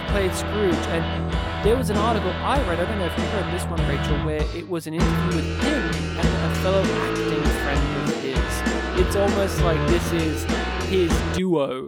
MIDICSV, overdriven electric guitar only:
0, 0, Header, 1, 3, 480
1, 0, Start_track
1, 0, Key_signature, 1, "minor"
1, 0, Tempo, 617284
1, 58, Time_signature, 4, 2, 24, 8
1, 3898, Tempo, 608519
1, 8924, End_track
2, 0, Start_track
2, 0, Title_t, "Overdriven electric guitar"
2, 0, Program_c, 0, 29
2, 40, Note_on_c, 0, 40, 74
2, 50, Note_on_c, 0, 47, 86
2, 56, Note_on_c, 0, 52, 89
2, 63, Note_on_c, 0, 59, 91
2, 64, Note_on_c, 0, 55, 88
2, 74, Note_on_c, 0, 64, 83
2, 401, Note_off_c, 0, 64, 0
2, 404, Note_on_c, 0, 64, 74
2, 417, Note_off_c, 0, 59, 0
2, 420, Note_on_c, 0, 59, 69
2, 424, Note_off_c, 0, 55, 0
2, 427, Note_on_c, 0, 55, 61
2, 430, Note_off_c, 0, 52, 0
2, 433, Note_on_c, 0, 52, 55
2, 528, Note_off_c, 0, 40, 0
2, 529, Note_off_c, 0, 47, 0
2, 531, Note_on_c, 0, 40, 86
2, 535, Note_off_c, 0, 52, 0
2, 539, Note_on_c, 0, 47, 78
2, 539, Note_on_c, 0, 52, 89
2, 545, Note_off_c, 0, 55, 0
2, 548, Note_on_c, 0, 55, 80
2, 550, Note_off_c, 0, 59, 0
2, 553, Note_on_c, 0, 59, 97
2, 555, Note_off_c, 0, 64, 0
2, 559, Note_on_c, 0, 64, 89
2, 763, Note_off_c, 0, 52, 0
2, 767, Note_on_c, 0, 52, 67
2, 777, Note_off_c, 0, 55, 0
2, 780, Note_on_c, 0, 55, 77
2, 787, Note_off_c, 0, 59, 0
2, 790, Note_on_c, 0, 59, 72
2, 795, Note_off_c, 0, 64, 0
2, 798, Note_on_c, 0, 64, 85
2, 900, Note_off_c, 0, 64, 0
2, 906, Note_off_c, 0, 59, 0
2, 907, Note_off_c, 0, 52, 0
2, 907, Note_off_c, 0, 55, 0
2, 1002, Note_on_c, 0, 52, 70
2, 1018, Note_on_c, 0, 55, 73
2, 1022, Note_off_c, 0, 47, 0
2, 1025, Note_on_c, 0, 59, 79
2, 1037, Note_on_c, 0, 64, 68
2, 1138, Note_off_c, 0, 64, 0
2, 1141, Note_on_c, 0, 64, 72
2, 1148, Note_off_c, 0, 59, 0
2, 1151, Note_on_c, 0, 59, 68
2, 1163, Note_off_c, 0, 52, 0
2, 1164, Note_off_c, 0, 55, 0
2, 1166, Note_on_c, 0, 52, 57
2, 1167, Note_on_c, 0, 55, 56
2, 1375, Note_off_c, 0, 64, 0
2, 1378, Note_off_c, 0, 59, 0
2, 1379, Note_off_c, 0, 52, 0
2, 1382, Note_off_c, 0, 55, 0
2, 1476, Note_off_c, 0, 40, 0
2, 1479, Note_on_c, 0, 40, 89
2, 1485, Note_on_c, 0, 47, 87
2, 1496, Note_on_c, 0, 52, 95
2, 1497, Note_on_c, 0, 55, 102
2, 1505, Note_on_c, 0, 59, 92
2, 1512, Note_on_c, 0, 64, 106
2, 1721, Note_off_c, 0, 52, 0
2, 1730, Note_on_c, 0, 52, 82
2, 1738, Note_off_c, 0, 55, 0
2, 1747, Note_on_c, 0, 55, 80
2, 1749, Note_off_c, 0, 59, 0
2, 1756, Note_off_c, 0, 64, 0
2, 1758, Note_on_c, 0, 59, 82
2, 1765, Note_on_c, 0, 64, 93
2, 1837, Note_off_c, 0, 64, 0
2, 1847, Note_off_c, 0, 59, 0
2, 1847, Note_on_c, 0, 64, 71
2, 1856, Note_off_c, 0, 55, 0
2, 1856, Note_on_c, 0, 59, 64
2, 1865, Note_off_c, 0, 52, 0
2, 1866, Note_on_c, 0, 55, 65
2, 1874, Note_on_c, 0, 52, 53
2, 1968, Note_off_c, 0, 40, 0
2, 1975, Note_off_c, 0, 47, 0
2, 1978, Note_on_c, 0, 40, 87
2, 1983, Note_off_c, 0, 55, 0
2, 1984, Note_off_c, 0, 52, 0
2, 1985, Note_on_c, 0, 47, 94
2, 1989, Note_off_c, 0, 59, 0
2, 1992, Note_on_c, 0, 55, 89
2, 1993, Note_on_c, 0, 52, 81
2, 1998, Note_off_c, 0, 64, 0
2, 1998, Note_on_c, 0, 59, 86
2, 2007, Note_on_c, 0, 64, 86
2, 2318, Note_off_c, 0, 64, 0
2, 2326, Note_off_c, 0, 59, 0
2, 2327, Note_on_c, 0, 64, 73
2, 2335, Note_on_c, 0, 59, 61
2, 2337, Note_off_c, 0, 55, 0
2, 2347, Note_on_c, 0, 55, 53
2, 2350, Note_off_c, 0, 52, 0
2, 2359, Note_on_c, 0, 52, 54
2, 2440, Note_off_c, 0, 40, 0
2, 2448, Note_off_c, 0, 47, 0
2, 2449, Note_on_c, 0, 40, 83
2, 2453, Note_off_c, 0, 52, 0
2, 2457, Note_off_c, 0, 55, 0
2, 2457, Note_on_c, 0, 47, 85
2, 2462, Note_off_c, 0, 59, 0
2, 2463, Note_on_c, 0, 52, 85
2, 2466, Note_off_c, 0, 64, 0
2, 2466, Note_on_c, 0, 55, 94
2, 2471, Note_on_c, 0, 59, 85
2, 2475, Note_on_c, 0, 64, 94
2, 2670, Note_off_c, 0, 52, 0
2, 2680, Note_on_c, 0, 52, 76
2, 2685, Note_off_c, 0, 55, 0
2, 2688, Note_off_c, 0, 59, 0
2, 2695, Note_on_c, 0, 55, 67
2, 2697, Note_on_c, 0, 59, 80
2, 2701, Note_off_c, 0, 64, 0
2, 2710, Note_on_c, 0, 64, 75
2, 2797, Note_off_c, 0, 64, 0
2, 2805, Note_off_c, 0, 59, 0
2, 2808, Note_off_c, 0, 55, 0
2, 2809, Note_off_c, 0, 52, 0
2, 2929, Note_on_c, 0, 52, 67
2, 2933, Note_on_c, 0, 55, 75
2, 2936, Note_off_c, 0, 40, 0
2, 2939, Note_off_c, 0, 47, 0
2, 2945, Note_on_c, 0, 59, 79
2, 2955, Note_on_c, 0, 64, 76
2, 3033, Note_off_c, 0, 64, 0
2, 3043, Note_on_c, 0, 64, 66
2, 3044, Note_off_c, 0, 59, 0
2, 3053, Note_on_c, 0, 59, 61
2, 3054, Note_off_c, 0, 55, 0
2, 3063, Note_off_c, 0, 52, 0
2, 3063, Note_on_c, 0, 55, 61
2, 3073, Note_on_c, 0, 52, 59
2, 3272, Note_off_c, 0, 64, 0
2, 3274, Note_off_c, 0, 55, 0
2, 3275, Note_off_c, 0, 52, 0
2, 3277, Note_off_c, 0, 59, 0
2, 3872, Note_on_c, 0, 40, 107
2, 3878, Note_on_c, 0, 52, 112
2, 3880, Note_on_c, 0, 47, 98
2, 4106, Note_off_c, 0, 40, 0
2, 4108, Note_off_c, 0, 47, 0
2, 4116, Note_on_c, 0, 40, 75
2, 4117, Note_on_c, 0, 47, 75
2, 4122, Note_off_c, 0, 52, 0
2, 4320, Note_off_c, 0, 40, 0
2, 4321, Note_off_c, 0, 47, 0
2, 4354, Note_on_c, 0, 47, 91
2, 4356, Note_on_c, 0, 59, 93
2, 4358, Note_on_c, 0, 54, 94
2, 4589, Note_off_c, 0, 47, 0
2, 4597, Note_on_c, 0, 40, 67
2, 4598, Note_on_c, 0, 47, 81
2, 4601, Note_off_c, 0, 59, 0
2, 4602, Note_off_c, 0, 54, 0
2, 4801, Note_off_c, 0, 40, 0
2, 4802, Note_off_c, 0, 47, 0
2, 4823, Note_on_c, 0, 40, 87
2, 4828, Note_on_c, 0, 47, 98
2, 4836, Note_on_c, 0, 52, 111
2, 5311, Note_off_c, 0, 52, 0
2, 5315, Note_off_c, 0, 40, 0
2, 5317, Note_off_c, 0, 47, 0
2, 5320, Note_on_c, 0, 52, 110
2, 5323, Note_on_c, 0, 45, 96
2, 5328, Note_on_c, 0, 57, 107
2, 5791, Note_off_c, 0, 45, 0
2, 5795, Note_on_c, 0, 47, 95
2, 5800, Note_off_c, 0, 52, 0
2, 5803, Note_on_c, 0, 54, 98
2, 5807, Note_off_c, 0, 57, 0
2, 5812, Note_on_c, 0, 59, 107
2, 6033, Note_off_c, 0, 47, 0
2, 6036, Note_on_c, 0, 43, 89
2, 6036, Note_on_c, 0, 50, 100
2, 6044, Note_off_c, 0, 54, 0
2, 6047, Note_on_c, 0, 55, 104
2, 6049, Note_off_c, 0, 59, 0
2, 6271, Note_off_c, 0, 43, 0
2, 6281, Note_off_c, 0, 50, 0
2, 6286, Note_off_c, 0, 55, 0
2, 6518, Note_on_c, 0, 47, 81
2, 6525, Note_on_c, 0, 54, 102
2, 6533, Note_on_c, 0, 59, 96
2, 6993, Note_off_c, 0, 47, 0
2, 7002, Note_on_c, 0, 40, 80
2, 7002, Note_on_c, 0, 47, 91
2, 7004, Note_off_c, 0, 54, 0
2, 7008, Note_off_c, 0, 59, 0
2, 7010, Note_on_c, 0, 52, 114
2, 7482, Note_off_c, 0, 40, 0
2, 7482, Note_off_c, 0, 47, 0
2, 7486, Note_off_c, 0, 52, 0
2, 7498, Note_on_c, 0, 50, 107
2, 7502, Note_on_c, 0, 62, 117
2, 7505, Note_on_c, 0, 57, 107
2, 7730, Note_off_c, 0, 50, 0
2, 7732, Note_off_c, 0, 62, 0
2, 7734, Note_off_c, 0, 57, 0
2, 7737, Note_on_c, 0, 40, 104
2, 7745, Note_on_c, 0, 47, 108
2, 7756, Note_on_c, 0, 52, 121
2, 7966, Note_off_c, 0, 40, 0
2, 7970, Note_off_c, 0, 47, 0
2, 7976, Note_on_c, 0, 40, 62
2, 7979, Note_off_c, 0, 52, 0
2, 7979, Note_on_c, 0, 47, 85
2, 8168, Note_off_c, 0, 40, 0
2, 8170, Note_off_c, 0, 47, 0
2, 8215, Note_on_c, 0, 47, 84
2, 8224, Note_on_c, 0, 54, 107
2, 8233, Note_on_c, 0, 59, 96
2, 8449, Note_off_c, 0, 47, 0
2, 8453, Note_off_c, 0, 54, 0
2, 8458, Note_off_c, 0, 59, 0
2, 8463, Note_on_c, 0, 40, 71
2, 8471, Note_on_c, 0, 47, 76
2, 8652, Note_off_c, 0, 40, 0
2, 8656, Note_off_c, 0, 47, 0
2, 8690, Note_on_c, 0, 40, 97
2, 8698, Note_on_c, 0, 47, 89
2, 8706, Note_on_c, 0, 52, 102
2, 8924, Note_off_c, 0, 40, 0
2, 8924, Note_off_c, 0, 47, 0
2, 8924, Note_off_c, 0, 52, 0
2, 8924, End_track
3, 0, Start_track
3, 0, Title_t, "Muted overdriven electric guitar strokes"
3, 904, Note_on_c, 9, 29, 51
3, 981, Note_off_c, 9, 29, 0
3, 1384, Note_on_c, 9, 29, 47
3, 1462, Note_off_c, 9, 29, 0
3, 2806, Note_on_c, 9, 29, 54
3, 2884, Note_off_c, 9, 29, 0
3, 3282, Note_on_c, 9, 29, 53
3, 3359, Note_off_c, 9, 29, 0
3, 6274, Note_on_c, 9, 29, 57
3, 6353, Note_off_c, 9, 29, 0
3, 8924, End_track
0, 0, End_of_file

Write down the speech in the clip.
played scrooge and there was an article I read, I don't know if you read this one, Rachel, where it was an interview with him and a fellow acting friend of his. It's almost like this is his duo.